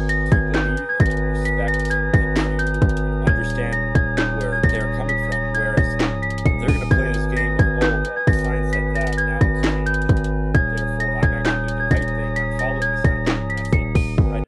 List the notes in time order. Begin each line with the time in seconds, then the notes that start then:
Already playing: G#1 B4 G#5 A#5 D#6
0.09 A#6, closed hi-hat
0.32 G#1 G#6, kick, closed hi-hat
0.55 G6, snare, clap, closed hi-hat
0.77 closed hi-hat
0.89 G#6
1.00 G#1 A#6, kick, closed hi-hat
1.06 closed hi-hat
1.11 closed hi-hat
1.17 closed hi-hat
1.45 B6, closed hi-hat
1.68 A#6, closed hi-hat
1.74 closed hi-hat
1.80 closed hi-hat
1.85 closed hi-hat
1.90 G#6, closed hi-hat
2.13 G#1 A#6, kick, closed hi-hat
2.36 snare, clap, closed hi-hat
2.59 G6, closed hi-hat
2.67 closed hi-hat
2.74 closed hi-hat
2.82 G#1, kick, closed hi-hat
2.89 closed hi-hat
2.97 closed hi-hat
3.27 D#1 C#5 G#5 G#6, kick, closed hi-hat
3.50 closed hi-hat
3.73 A#6, closed hi-hat
3.95 D#1 G#6, kick, closed hi-hat
4.18 G6, snare, clap, closed hi-hat
4.41 closed hi-hat
4.53 G#6
4.64 D#1 A#6, kick, closed hi-hat
4.69 closed hi-hat
4.75 closed hi-hat
4.81 closed hi-hat
5.09 B6, closed hi-hat
5.32 A#6, closed hi-hat
5.54 G#6, closed hi-hat
5.77 D#1 A#6, kick, closed hi-hat
6.00 snare, clap, closed hi-hat
6.11 C#1
6.22 B6, closed hi-hat
6.30 closed hi-hat
6.38 closed hi-hat
6.45 D#1 C#7, kick, closed hi-hat
6.68 D#1 D#7, kick, open hi-hat
6.91 G#1 B4 G#6, kick, closed hi-hat
7.14 closed hi-hat
7.36 A#6, closed hi-hat
7.59 G#1 G#6, kick, closed hi-hat
7.82 G6, snare, clap, closed hi-hat
8.05 closed hi-hat
8.16 G#6
8.27 G#1 A#6, kick, closed hi-hat
8.33 closed hi-hat
8.39 closed hi-hat
8.44 closed hi-hat
8.73 B5 B6, closed hi-hat
8.95 A#6, closed hi-hat
9.01 closed hi-hat
9.07 closed hi-hat
9.12 closed hi-hat
9.18 G#6, closed hi-hat
9.41 G#1 A#6, kick, closed hi-hat
9.63 snare, clap, closed hi-hat
9.86 G6, closed hi-hat
9.94 closed hi-hat
10.01 closed hi-hat
10.09 G#1, kick, closed hi-hat
10.17 closed hi-hat
10.24 closed hi-hat
10.54 D#1 C#5 A#5 D#6 G#6, kick, closed hi-hat
10.77 closed hi-hat
11.00 A#6, closed hi-hat
11.23 D#1 G#6, kick, closed hi-hat
11.45 G6, snare, clap, closed hi-hat
11.68 closed hi-hat
11.80 G#6
11.91 D#1 A#6, kick, closed hi-hat
11.97 closed hi-hat
12.02 closed hi-hat
12.08 closed hi-hat
12.36 B6, closed hi-hat
12.59 A#6, closed hi-hat
12.82 G#6, closed hi-hat
13.04 D#1 A#6, kick, closed hi-hat
13.27 snare, clap, closed hi-hat
13.39 C#1
13.50 B6, closed hi-hat
13.58 closed hi-hat
13.65 closed hi-hat
13.73 D#1 C#7, kick, closed hi-hat
13.95 D#1 D#7, kick, open hi-hat
14.18 G#1 B4 G#5 A#5 D#6, kick